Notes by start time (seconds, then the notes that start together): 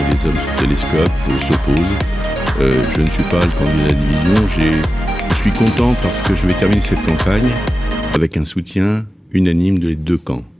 Already playing: C#3 F3 G#3 G#4
0.00 shaker
0.11 C#2 G#3 C#4 D#4 F4 C#5 F5, kick, shaker
0.24 shaker
0.35 C#2 G#3 C#4 F4 C#5 F5, open hi-hat
0.47 C#2 G#3 C#4 F4 C#5 D#5, shaker
0.58 C#2 G#3 C#4 F4 C#5 F5, kick, clap, shaker
0.71 shaker
0.82 C#2 G#3 C#4 F4 C#5 F5, open hi-hat
0.94 C#2 G#3 C#4 F4 C#5 D#5, shaker
1.06 C#2 G#3 C#4 F4 C#5 G#5, kick, shaker
1.18 shaker
1.30 C#2 G#3 C#4 F4 C#5 A#5, open hi-hat
1.41 C#2 G#3 C#4 F4 C#5 F5, finger snap, shaker
1.53 C#2 G#3 C#4 F4 C#5 D#5, kick, clap, shaker
1.66 shaker
1.77 C#2 G#3 C#4 F4 C#5 F5, finger snap, open hi-hat
1.89 C#2 G#3 C#4 F4 C#5 F5, shaker
2.00 D#1 A#2 D#3 G3 A#3 D#4 G4 A#4 D#5, finger snap, kick, shaker
2.13 shaker
2.24 D#1 G3 A#3 D#4 A#4 D#5, open hi-hat
2.36 D#1 G3 A#3 D#4 A#4 C#5, shaker
2.47 D#1 G3 A#3 D#4 A#4 D#5, kick, clap, shaker
2.60 shaker
2.71 D#1 G3 A#3 D#4 A#4 D#5, open hi-hat
2.83 D#1 G3 A#3 D#4 A#4 C#5, shaker
2.95 D#1 G3 A#3 D#4 A#4 F5, kick, shaker
3.07 finger snap, shaker
3.19 D#1 G3 A#3 D#4 A#4 G5, open hi-hat
3.30 D#1 G3 A#3 D#4 A#4 D#5, finger snap, shaker
3.42 D#1 G3 A#3 D#4 A#4 C#5, kick, clap, shaker
3.55 shaker
3.66 D#1 G3 A#3 D#4 A#4 D#5, open hi-hat
3.78 D#1 G3 A#3 D#4 A#4 D#5, shaker
3.89 D#1 G3 A#3 D#4 F4 A#4 D#5, finger snap, kick, shaker
4.02 shaker
4.13 D#1 G3 A#3 D#4 A#4 D#5, open hi-hat
4.25 D#1 G3 A#3 D#4 A#4 C#5, shaker
4.36 D#1 G3 A#3 D#4 A#4 D#5, kick, clap, shaker
4.49 shaker
4.60 D#1 G3 A#3 D#4 A#4 D#5, open hi-hat
4.72 D#1 G3 A#3 D#4 A#4 C#5, shaker
4.84 D#1 G3 A#3 D#4 A#4 F5, kick, clap, shaker
4.96 shaker
5.08 D#1 G3 A#3 D#4 A#4 G5, open hi-hat
5.19 D#1 G3 A#3 D#4 A#4 F5, finger snap, shaker
5.31 D#2 G3 A#3 D#4 A#4 G5, kick, clap, shaker
5.44 shaker
5.55 D#1 G3 A#3 D#4 A#4 G5, snare, open hi-hat
5.67 D#2 G3 A#3 D#4 A#4 G5, snare, shaker
5.78 G#1 C3 G#3 A#3 D#4 G#4 C5 D#5, finger snap, kick, crash, shaker
5.91 shaker
6.02 G#1 A#3 D#4 G#4 C5 D#5, open hi-hat
6.14 G#1 A#3 D#4 G#4 C5 D#5, shaker
6.25 G#1 A#3 D#4 G#4 C5 D#5, kick, clap, shaker
6.38 shaker
6.49 G#1 A#3 D#4 G#4 C5 D#5, open hi-hat
6.61 G#1 A#3 D#4 G#4 C5 D#5, shaker
6.73 G#1 A#3 D#4 G#4 C5 F5, kick, shaker
6.85 finger snap, shaker
6.97 G#1 A#3 D#4 G#4 C5 G#5, open hi-hat
7.08 G#1 A#3 D#4 G#4 C5 D#5, finger snap, shaker
7.20 G#1 A#3 D#4 G#4 C5 D#5, kick, clap, shaker
7.33 shaker
7.44 G#1 A#3 D#4 G#4 C5 D#5, open hi-hat
7.56 G#1 A#3 D#4 G#4 C5 D#5, shaker
7.67 G#1 A#3 D#4 G#4 C5 D#5, kick, shaker
7.80 shaker
7.91 G#1 A#3 D#4 G#4 C5 D#5, open hi-hat
8.03 G#1 A#3 D#4 G#4 C5 D#5, shaker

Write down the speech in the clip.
et les hommes se télescopent, euh, s'opposent. Euh, je ne suis pas le candidat de la division. Je suis content parce que je vais terminer cette campagne avec un soutien unanime des deux camps,